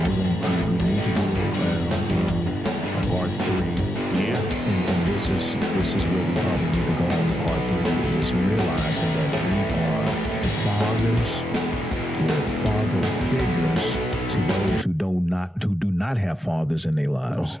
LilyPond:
<<
  \new Staff \with { instrumentName = "Overdriven electric guitar" } { \clef bass \time 4/4 \key b \mixolydian \tempo 4 = 162 <a, e>8 <a, e>8 <a, e a>8 <a, e>8 <a, e>8 <a, e a>8 <a, e>8 <g, d g>8 | <g, d g>8 <g, d>8 <g, d>8 <g, d g>8 <g, d>8 <g, d>8 <g, d>8 <g, d g>8 | <g, d>8 <g, d>8 <g, d g>8 <g, d>8 <g, d>8 <g, d g>8 <g, d>8 <g, d>8 | <e, b, e>4 <e, b, e>8 <e, b, e>8 <e, b, e>4 <e, b, e>8 <e, b, e>8 |
<e, b, e>4 <e, b, e>8 <e, b, e>8 <e, b, e>4 <e, b, e>8 <e, b, e>8 | <b, fis b>4 <b, fis b>8 <b, fis b>8 <b, fis b>4 <b, fis b>8 <a, e a>8 | <a, e a>4 <a, e a>8 <a, e a>8 <a, e a>4 <a, e a>8 <a, e a>8 | <e, b, e>4 <e, b, e>8 <e, b, e>8 <e, b, e>4 <e, b, e>8 <e, b, e>8 |
<e, b, e>4 <e, b, e>8 <e, b, e>8 <e, b, e>4 <e, b, e>8 <e, b, e>8 | <b, fis b>4 <b, fis b>8 <b, fis b>8 <b, fis b>4 <b, fis b>8 <a, e a>8 | }
  \new Staff \with { instrumentName = "Picked electric bass" } { \clef bass \time 4/4 \key b \mixolydian a,,8 a,,8 a,,4 a,,8 a,,8 fis,,8 g,,8 | g,,8 g,,8 g,,4 g,,8 g,,8 e,8 g,,8 | g,,8 g,,8 g,,4 g,,8 g,,8 e,8 g,,8 | e,,4 e,,4 e,,4 e,,4 |
e,,4 e,,8 e,,8 b,,8 e,,8 e,,8 e,,8 | b,,4 b,,4 b,,4 b,,8 a,,8 | a,,4 a,,8 a,,8 e,8 a,,8 a,,8 dis,8 | e,,4 e,,4 e,,4 e,,4 |
e,,4 e,,8 e,,8 b,,8 e,,8 e,,8 e,,8 | b,,4 b,,4 b,,4 b,,8 a,,8 | }
  \new DrumStaff \with { instrumentName = "Drums" } \drummode { \time 4/4 <cymc bd>4 <cymc sn>8 bd8 <cymc bd>4 <cymc sn>8 bd8 | cymc4 <cymc sn>8 bd8 <cymc bd>4 <cymc sn>4 | <cymc bd>4 <cymc sn>8 bd8 <cymc bd>4 sn8 sn8 | <cymc bd>4 <hho sn>8 bd8 <hho bd>4 <hho sn>8 bd8 |
<hho bd>4 <hho sn>8 bd8 <hho bd>4 <hho sn>8 bd8 | <hho bd>4 <hho sn>8 bd8 <hho bd>4 <hho sn>8 <cymc bd>8 | r4 <hho sn>8 bd8 <hho bd>4 <hho sn>8 bd8 | <cymc bd>4 <hho sn>8 bd8 <hho bd>4 <hho sn>8 bd8 |
<hho bd>4 <hho sn>8 bd8 <hho bd>4 <hho sn>8 bd8 | <hho bd>4 <hho sn>8 bd8 <hho bd>4 <hho sn>8 bd8 | }
>>